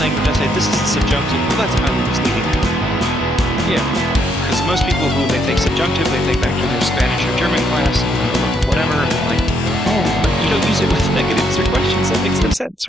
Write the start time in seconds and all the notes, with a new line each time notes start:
Already playing: G#2 D#3 G#3 B3
0.00 B3 D#4
0.16 G#1 G#2 D#3 G#3 B3 D#4, crash
0.25 kick
0.35 G#1 G#2 D#3 G#3 B3 D#4, kick, crash
0.53 G#1 G#2 D#3 G#3 B3 D#4, crash
0.73 F#1 G#2 D#3 G#3 B3 D#4, snare, crash
0.92 A#1 G#2 D#3 G#3 B3 D#4, crash
1.01 kick
1.10 B1 B2 D#3 F#3 B3 D#4, kick, crash
1.29 E2 B2 D#3 F#3 B3 D#4, crash
1.48 B1 B2 D#3 F#3 B3 D#4, snare, crash
1.68 B1 B2 D#3 F#3 B3 D#4, crash
1.77 kick
1.87 B1 B2 D#3 F#3 B3 D#4, kick, crash
2.05 B1 B2 D#3 F#3 B3 D#4, crash
2.25 G#1 B2 D#3 F#3 B3 D#4, snare, crash
2.43 D#2 B2 D#3 F#3 B3 D#4, crash
2.53 kick
2.62 E1 E2 B2 E3 G#3 B3 E4, kick, snare
2.80 G#1 E2 B2 E3 G#3 B3 E4
3.00 E1 E2 B2 E3 G#3 B3 E4, snare
3.18 E1 E2 B2 E3 G#3 B3 E4
3.37 E1 E2 B2 E3 G#3 B3 E4, kick, snare
3.56 E1 E2 B2 E3 G#3 B3 E4, snare
3.76 C#2 E2 B2 E3 G#3 B3 E4, snare
3.95 E1 E2 B2 E3 G#3 B3 E4, snare
4.12 F#1 F#2 C#3 F#3 A#3, kick, crash
4.17 C#4
4.34 F#1, crash
4.52 F#1 A5, snare, crash
4.71 F#5, crash
4.81 kick
4.90 F#1 F5, kick, crash
5.10 E5, crash
5.29 F#1 D5, snare, crash
5.47 E1 F#3 A#3 C#4 A4, crash
5.51 F#2 C#3
5.57 kick
5.66 F#1 F#2 C#3 F#4, kick, crash
5.71 F#3 A#3 C#4
5.85 F#1, crash
6.05 F#1, snare, crash
6.25 crash
6.34 kick
6.43 F#1, kick, crash
6.61 D5 F#5, crash
6.81 F#1 D5 F#5, snare, crash
6.99 B1 B2 F#3 B3 D#4 D#5 F#5, kick, crash
7.18 B4 D5, crash
7.22 B1
7.38 B1 B4 D5, crash
7.57 B1 B4 D5, snare, crash
7.75 D#4 B4, crash
7.86 kick
7.94 B1 D#4 B4, kick, crash
8.14 D#4 B4, crash
8.33 B1 B2 F#3 B3 B4, snare, crash
8.37 D#4
8.54 G#1, crash
8.63 kick
8.71 E1 E2 B2 E3 G#3 B3 E4, kick, crash
8.91 E1, crash
9.09 E1, snare, crash
9.29 crash
9.39 kick
9.48 E1, kick, crash
9.67 D5 F#5, crash
9.84 E1 D5 F#5, snare
10.04 G#1 G#3 B3 E4 D5 F#5, snare
10.09 E3
10.24 F#1 F#2 C#3 F#3 A#4 D5, kick, crash
10.28 A#3 C#4
10.42 F#1 A#4 D5, crash
10.62 F#1 A#4 D5, snare, crash
10.79 F#4 A4, crash
10.91 kick
11.00 F#1 F#4 A4, kick, crash
11.18 F#2 C#3 F#3 A#3 C#4 F#4 A4, crash
11.36 F#1 F#2 C#3 F#3 A#3 F#4, snare, crash
11.40 C#4
11.56 E1 F#2 C#3 F#3 A#3 C#4, crash
11.66 kick
11.75 F#1 F#2 C#3 F#3 A#3 C#4, kick, crash
11.94 F#1, crash
12.14 F#1, snare, crash
12.32 crash
12.42 kick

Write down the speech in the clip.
language and I say this is the subjunctive, well, that's highly misleading. Yeah. Because most people who, when they think subjunctive, they think back to their Spanish or German class and or, or whatever, and they're like, oh, but you don't use it with negatives or questions. That makes no sense,